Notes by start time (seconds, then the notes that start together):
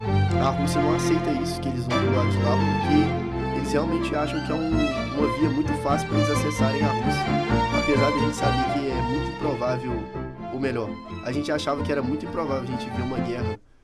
0.05 G1 G2 G3 G4 G5
0.28 F1 F2 F3 F4 F5
0.52 F1 F2 F3 F4 F5
1.90 G1 G2 C4 E4 D5 D6
2.03 A#3 G4
2.13 C4 E4 C5 C6
2.26 A#3 G4
2.36 C4 E4 A#4 A#5
2.48 A#3 G4
2.59 C4 E4 A4 A5
2.71 A#3 G4
2.82 F1 F2 C4 F4 G4 G5
2.94 A3 A4
3.06 C4 F4 F5
3.18 A3 A4
3.29 C2 C3 C4 F4 A4 A5
3.42 A3 A4
3.53 C4 F4
3.65 A3 A4
3.77 F4 A#4 A#5
3.88 C5 C6
4.00 E4 D5 D6
4.12 E5 E6
4.25 D4 F5 F6
4.35 G5 G6
4.48 C4 E5 E6
4.61 F5 F6
4.72 A#1 A#2 A#3 F4 E5 E6
4.95 A#1 A#2 A#3 F4 D5 D6
5.18 A#1 A#2 A#3 F4 C5 C6
5.41 A#1 A#2 A#3 F4 A#4 A#5
5.65 E1 E2 A#3 D4 A4 A5
5.88 E1 E2 A#3 D4 G4 G5
6.11 A1 A2 A3 C4 D5 D6
6.34 A1 A2 A3 C4 C5 C6
6.57 A1 A2 A3 C4 A#4 A#5
6.80 A1 A2 A3 C4 A4 A5
7.03 D2 D3 A3 C4 G4 G5
7.26 D2 D3 A3 C4 F4 F5
7.49 A#1 A#2 A#3 D4 A#4 A#5
7.71 A#1 A#2 A#3 D4 D5 D6
7.94 A#1 A#2 A#3 D4 C5 C6
8.17 A#1 A#2 A#3 D4 A#4 A#5
8.41 B1 B2 G#3 D4 G4 G5
8.64 B1 B2 G#3 D4 F4 F5
8.90 C2 C3 F3 F4 A#4 A#5
9.16 C2 C3 F3 F4
9.40 C2 C3 F3 F4 A4 A5
9.65 C2 C3 F3 F4
9.89 C2 C3 G3 E4
10.14 C2 C3 G3 E4
10.36 F2 F3 A3 F4 F5
10.60 F2 A3 F4 A4 A5
10.82 F2 A3 C4 F4 C5
10.86 C6
11.06 F2 A3 E4 F4 E5 E6
11.31 F2 A3 D4 F4 D5 D6
11.54 F2 A3 C4 F4 C5 C6
11.77 F2 A#3 D4 A#4 A#5
12.01 F2 A3 A#3 D4 A4 A5
12.23 F2 A#3 D4 A#4 A#5
12.47 F2 G3 A#3 D4 G4 G5
12.69 F2 A3 A#3 D4 A4 A5
12.92 F2 G3 A#3 D4 G4 G5
13.15 F2 F3 A3 C4 F4 F5
13.38 F2 A3 C4 A4 A5